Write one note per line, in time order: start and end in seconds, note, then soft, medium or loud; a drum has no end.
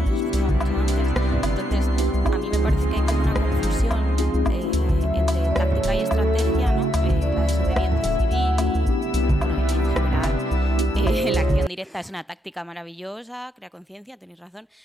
0.00 1.94 B3 medium
0.00 2.21 E4 medium
0.05 2.24 C3 medium
0.05 2.24 G3 medium
0.05 2.24 B3 medium
0.05 1.95 D4 medium
0.05 2.24 D4 medium
0.05 1.96 E4 medium
0.05 4.47 C6 medium
0.05 4.47 C7 medium
0.05 kick loud
0.05 shaker soft
0.09 1.97 G4 loud
0.22 shaker soft
0.33 0.72 C2 medium
0.33 open hi-hat medium
0.33 shaker medium
0.49 kick medium
0.49 high conga medium
0.49 shaker soft
0.60 low woodblock medium
0.60 shaker soft
0.77 1.12 C2 medium
0.88 open hi-hat medium
0.88 shaker medium
1.04 shaker soft
1.16 1.39 C2 medium
1.16 cross-stick medium
1.16 shaker soft
1.32 low conga medium
1.43 1.56 G1 medium
1.43 open hi-hat medium
1.43 low woodblock medium
1.43 shaker medium
1.59 shaker soft
1.71 2.09 C2 medium
1.71 shaker soft
1.97 2.22 B3 medium
1.97 2.23 D4 medium
1.97 2.23 E4 medium
1.97 2.24 G4 medium
1.97 open hi-hat medium
1.97 shaker medium
2.14 2.24 C2 medium
2.14 shaker soft
2.23 4.44 C#3 medium
2.23 4.44 F3 medium
2.23 4.44 G#3 medium
2.23 4.14 C4 medium
2.23 4.44 C4 medium
2.23 4.15 D#4 medium
2.23 4.44 D#4 medium
2.23 kick loud
2.23 low woodblock medium
2.23 shaker soft
2.27 4.16 F4 medium
2.27 4.17 G#4 loud
2.41 shaker soft
2.53 2.92 C#2 medium
2.53 open hi-hat medium
2.53 shaker medium
2.68 kick medium
2.68 high conga medium
2.68 shaker soft
2.81 shaker soft
2.96 3.32 C#2 medium
2.96 shaker soft
3.08 open hi-hat medium
3.08 low woodblock medium
3.08 shaker medium
3.24 kick medium
3.24 high conga medium
3.24 shaker soft
3.36 3.59 C#2 medium
3.36 kick medium
3.36 cross-stick medium
3.36 shaker soft
3.52 low conga medium
3.52 shaker soft
3.63 3.76 G#1 medium
3.63 open hi-hat medium
3.63 shaker medium
3.79 kick loud
3.79 shaker soft
3.91 4.29 C#2 medium
3.91 low woodblock medium
3.91 shaker soft
4.17 4.43 C4 medium
4.17 4.43 D#4 medium
4.17 4.44 F4 medium
4.17 4.44 G#4 medium
4.17 open hi-hat medium
4.17 shaker medium
4.34 4.44 C#2 medium
4.34 shaker soft
4.44 8.82 C#3 medium
4.44 8.83 F#3 medium
4.44 6.35 A3 medium
4.44 8.83 A3 medium
4.44 6.36 C#4 medium
4.44 11.03 E4 medium
4.44 6.37 E4 medium
4.44 11.08 E5 medium
4.44 11.08 E6 medium
4.44 kick loud
4.44 low woodblock medium
4.44 shaker soft
4.50 6.38 F#4 loud
4.61 shaker soft
4.73 5.12 D2 medium
4.73 open hi-hat medium
4.73 shaker medium
4.89 kick loud
4.89 high conga medium
4.89 shaker soft
5.01 5.52 E5 medium
5.01 shaker soft
5.16 5.53 D2 medium
5.28 open hi-hat medium
5.28 low woodblock medium
5.28 shaker medium
5.44 shaker soft
5.51 5.57 D5 medium
5.56 5.79 D2 medium
5.56 6.08 C#5 medium
5.56 cross-stick medium
5.56 shaker soft
5.72 low conga medium
5.84 5.97 D1 medium
5.84 open hi-hat medium
5.84 shaker medium
5.99 shaker soft
6.11 6.50 D2 medium
6.11 6.52 A4 medium
6.11 low woodblock medium
6.11 shaker soft
6.37 6.62 A3 medium
6.37 6.63 C#4 medium
6.37 6.64 E4 medium
6.37 6.64 F#4 medium
6.37 open hi-hat medium
6.37 shaker medium
6.54 6.64 D2 medium
6.54 shaker soft
6.61 8.55 A3 loud
6.61 6.67 F#5 medium
6.65 8.56 C#3 medium
6.65 8.57 E4 medium
6.65 7.24 E5 medium
6.65 kick loud
6.65 shaker soft
6.69 8.58 F#4 medium
6.82 shaker soft
6.94 7.32 D2 medium
6.94 open hi-hat medium
6.94 low woodblock medium
6.94 shaker medium
7.09 kick loud
7.09 high conga medium
7.09 shaker soft
7.22 7.67 D5 medium
7.22 shaker soft
7.37 7.73 D2 medium
7.49 open hi-hat medium
7.49 shaker medium
7.64 kick medium
7.64 shaker soft
7.71 7.77 F#5 medium
7.76 7.99 D2 medium
7.76 8.28 E5 loud
7.76 kick medium
7.76 cross-stick medium
7.76 low woodblock medium
7.76 shaker soft
7.92 low conga medium
8.04 8.17 D1 medium
8.04 open hi-hat medium
8.04 shaker medium
8.19 kick loud
8.19 shaker soft
8.31 8.70 D2 loud
8.31 8.72 F#5 loud
8.31 shaker soft
8.58 8.83 A3 medium
8.58 8.84 C#4 medium
8.58 8.84 E4 medium
8.58 8.85 F#4 medium
8.58 open hi-hat medium
8.58 low woodblock medium
8.58 shaker medium
8.75 8.84 D2 medium
8.75 shaker soft
8.84 11.05 C3 medium
8.84 11.05 G3 medium
8.84 10.75 B3 medium
8.84 11.05 B3 medium
8.84 10.76 D4 medium
8.84 11.05 D4 medium
8.84 10.77 E4 medium
8.84 kick loud
8.84 shaker soft
8.89 10.78 G4 loud
9.02 shaker soft
9.14 9.52 C2 medium
9.14 open hi-hat medium
9.14 shaker medium
9.29 kick loud
9.29 high conga loud
9.29 shaker soft
9.41 low woodblock medium
9.41 shaker soft
9.57 9.93 C2 medium
9.69 open hi-hat medium
9.69 shaker medium
9.84 shaker soft
9.96 10.20 C2 medium
9.96 cross-stick medium
9.96 shaker soft
10.13 low conga medium
10.23 10.37 G1 medium
10.23 open hi-hat medium
10.23 low woodblock medium
10.23 shaker medium
10.39 shaker soft
10.51 10.90 C2 medium
10.51 shaker soft
10.77 11.03 B3 medium
10.77 11.03 D4 medium
10.77 11.04 E4 medium
10.77 11.04 G4 medium
10.77 open hi-hat medium
10.77 shaker medium
10.95 11.04 C2 medium
10.95 shaker soft
11.04 11.67 C3 medium
11.04 11.67 F3 medium
11.04 11.67 G#3 medium
11.04 11.67 D#4 medium
11.04 11.67 F4 medium
11.04 11.67 C#6 medium
11.04 kick loud
11.04 low woodblock medium
11.04 shaker soft
11.08 11.67 G#4 loud
11.08 11.35 C5 medium
11.22 shaker soft
11.34 11.67 C#2 medium
11.34 11.67 C#5 loud
11.34 open hi-hat medium
11.34 shaker medium
11.49 kick loud
11.49 high conga medium
11.49 shaker soft
11.62 shaker soft